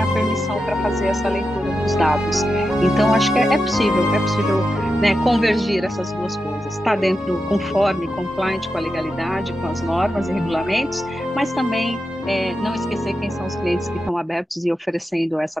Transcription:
Already playing: F#1 F#2 G#3 C4 G#4 C5 C6
0.04 F#3
0.21 C#3 F#4
0.40 F#3
0.55 C#2 G#3 A#3 G#4 A#4 F#5 A#5
0.75 F#3
0.91 C#3 F#4
1.11 F#3
1.27 G#3 G#4
1.45 F#3
1.60 F#1 F#2 C#3 G#3 G#4 C#5 G#5
1.80 F#3
1.95 G#3 D#5
2.16 F#3
2.33 C#3 F#4 F5
2.52 F#3
2.67 C#2 G#3 C#4 G#4 C#5 F#5 C#6
2.87 F#3
3.05 C#3 F#4
3.21 F#3
3.38 G#3 G#4
3.56 F#3
3.71 G#1 G#2 D#3 C4 G#4 C5 D#5 C6
3.90 G#3
4.06 D#3 G#3
4.24 G#3
4.41 D#3 C#4 D#4 C#5 C#6
4.58 G#3 C4 C5 C6
4.75 D#2 D#3 A#3 G#4 A#4 F5 A#5
4.94 G#3
5.11 D#3 D#4 D#5
5.32 G#3
5.47 D#3 G#4 F5
5.67 G#3
5.83 G#1 G#2 D#3 G#3 G#4 D#5 G#5
6.04 G#3
6.21 D#3 G#3
6.42 G#3
6.60 D#3 D#4
6.79 G#3
6.97 D#2 G#2 D#3 C#4 G#4 C#5 C#6
7.17 G#3
7.35 F#2 D#3 D#4
7.54 G#3
7.71 F2 D#3 G#4
7.91 G#3
8.06 F1 F2 C3 F3 C4 C5 C6
8.43 A3 C#5
8.77 F4 D#5
9.11 A#3 A#4 C5 F5 A#5
9.47 C5
9.81 C5
10.14 F2 A3 A4 A5
10.52 A3
10.86 F4
11.19 C4 C5 C6
11.54 A4
11.90 C5
12.23 F1 F2 G#3 A#3 C#4 A#4 C#5 A#5
12.57 A#3 D#5
12.93 G#4 C#5
13.29 G#3 C#4 G#4 C5 G#5
13.66 A#4
14.02 C#4

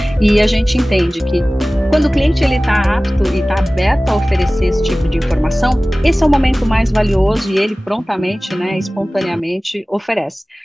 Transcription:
Already playing: F1 E5
0.08 closed hi-hat
0.17 B4, kick
0.28 closed hi-hat, struck metal
0.38 closed hi-hat
0.43 closed hi-hat
0.49 closed hi-hat
0.54 closed hi-hat
0.58 kick
0.69 C2, closed hi-hat
0.72 closed hi-hat
0.74 closed hi-hat
0.76 snare, closed hi-hat
0.79 closed hi-hat
0.99 struck metal
1.11 closed hi-hat
1.19 C2 C5, closed hi-hat
1.40 kick
1.61 D5, snare, closed hi-hat
1.72 kick, closed hi-hat
1.93 closed hi-hat, struck metal
2.02 E5, closed hi-hat
2.13 kick, closed hi-hat
2.19 kick
2.26 kick
2.43 G5, kick, snare, closed hi-hat
2.55 closed hi-hat
2.64 struck metal
2.75 closed hi-hat
2.84 C2 C5, kick, closed hi-hat
3.05 struck metal
3.16 kick
3.25 D5, snare, closed hi-hat
3.37 closed hi-hat
3.57 kick, closed hi-hat, struck metal
3.66 E5, closed hi-hat
3.78 closed hi-hat
3.87 kick
4.07 G5, snare, closed hi-hat
4.19 closed hi-hat
4.28 kick, struck metal
4.31 kick
4.34 kick, struck metal
4.37 kick
4.39 kick, closed hi-hat, struck metal
4.42 kick
4.44 kick
4.46 E1 A4, kick, closed hi-hat
4.60 kick
4.90 B4, snare, closed hi-hat
5.01 kick, closed hi-hat
5.22 closed hi-hat, struck metal
5.31 D5, kick, closed hi-hat
5.51 closed hi-hat
5.72 A4, kick, closed hi-hat
5.83 closed hi-hat
5.92 G4, struck metal
6.04 kick, closed hi-hat
6.13 E1, closed hi-hat
6.24 closed hi-hat
6.33 struck metal
6.45 kick
6.54 snare, closed hi-hat
6.66 closed hi-hat
6.75 kick
6.86 closed hi-hat
6.95 closed hi-hat, struck metal
7.07 closed hi-hat
7.09 closed hi-hat
7.11 closed hi-hat
7.13 G1, kick, closed hi-hat
7.36 snare
7.48 closed hi-hat
7.57 struck metal
7.68 closed hi-hat
7.77 G3 A3 C4 C5
7.96 C4 E4
8.05 E4
8.18 E4
8.30 A3
8.47 E4 A4, struck metal
8.71 E4
8.80 A3
9.00 E4
9.21 E4, struck metal
9.33 A3

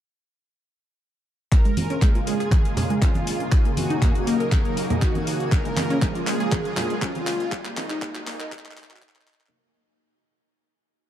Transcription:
1.52 A#1 C#3 G#3 A#3 F4 G#4 A#4 G#5, kick, clap, closed hi-hat, riser
1.65 G#3, closed hi-hat
1.77 A#1, open hi-hat, high conga
1.90 A#1 C#4, closed hi-hat
2.02 A#1 G#3, kick, clap, closed hi-hat
2.15 F4, closed hi-hat
2.27 A#1 G#3 G#4, open hi-hat
2.40 G#4, closed hi-hat
2.51 A#1, kick, clap, closed hi-hat, high conga
2.65 closed hi-hat
2.77 A#1, open hi-hat, low conga
2.90 G#3, closed hi-hat
3.02 F2 C#4 F4, kick, clap, closed hi-hat
3.14 closed hi-hat, high conga
3.27 A#1, open hi-hat
3.40 closed hi-hat
3.52 D#2 F#3 D#4, kick, clap, closed hi-hat
3.65 A#3, closed hi-hat
3.77 D#2 F#4, open hi-hat, high conga
3.90 D#2 D#4, closed hi-hat
4.02 D#2 A#3, kick, clap, closed hi-hat, low conga
4.15 F#4, closed hi-hat
4.27 D#2 A#3 A#4, open hi-hat
4.40 A#4, closed hi-hat
4.52 D#2, kick, clap, closed hi-hat, high conga
4.65 closed hi-hat
4.77 D#2, open hi-hat
4.90 A#3, closed hi-hat, low conga
5.02 A#1 D#4 F#4, kick, clap, closed hi-hat
5.15 closed hi-hat, high conga
5.27 D#2, open hi-hat
5.40 closed hi-hat
5.52 A#1 G#3 F4 A#4, kick, clap, closed hi-hat
5.65 G#3, closed hi-hat
5.77 A#1, clap, open hi-hat, high conga
5.90 A#1 C#4, closed hi-hat
6.02 A#1 G#3, kick, clap, closed hi-hat
6.15 F4, closed hi-hat
6.27 A#1 G#3 G#4, clap, open hi-hat
6.40 G#4, closed hi-hat
6.52 A#1, kick, clap, closed hi-hat, high conga
6.65 closed hi-hat
6.77 A#1, clap, open hi-hat, low conga
6.90 G#3, closed hi-hat
7.02 F2 C#4 F4, kick, clap, closed hi-hat
7.15 closed hi-hat, high conga
7.27 A#1, clap, open hi-hat
7.40 closed hi-hat
7.52 C2 C3 F#3 D#4, kick, clap, closed hi-hat
7.65 A#3, clap, closed hi-hat
7.77 C2 D#4, clap, open hi-hat, high conga
7.90 C2 D#4, clap, closed hi-hat
8.02 C2 A#3, kick, clap, closed hi-hat, low conga
8.15 F#4, clap, closed hi-hat
8.27 C2 A#3 D#4, clap, open hi-hat
8.40 A#4, clap, closed hi-hat
8.52 C2, kick, clap, closed hi-hat, high conga
8.59 clap
8.65 clap, closed hi-hat
8.71 clap
8.77 C2, clap, open hi-hat
8.84 clap
8.90 F#4, clap, closed hi-hat, low conga
8.96 clap
9.02 D#4 F#4, kick, clap, closed hi-hat
9.09 clap
9.15 C5, clap, closed hi-hat, high conga
9.21 clap
9.27 clap, open hi-hat
9.34 clap
9.40 clap, closed hi-hat
9.46 clap

